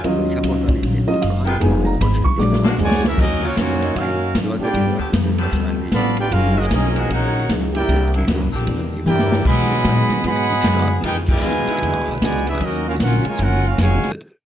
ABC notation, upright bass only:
X:1
M:4/4
L:1/8
Q:"Swing" 1/4=153
K:Ebm
V:1 name="Upright bass" clef=bass
E,,2 D,,2 B,,, z G,,,2 | F,,,2 A,,, z B,,,2 ^C,,2 | E,,2 F,,2 G,,2 A,, z | (3=G,, F,, =D,, F,,2 D,,2 =A,,,2 |
G,,,2 C,,2 B,,,2 D,,2 | =C,,2 (3=D,, C,, B,,, =E,,2 =G,,2 | =B,,2 _B,, z ^G,,2 ^F,,2 | F,,2 E,, z (3=E,, =D,, =B,,, _D,,2 |
E,,2 B,,, z G,,,2 F,,, z |]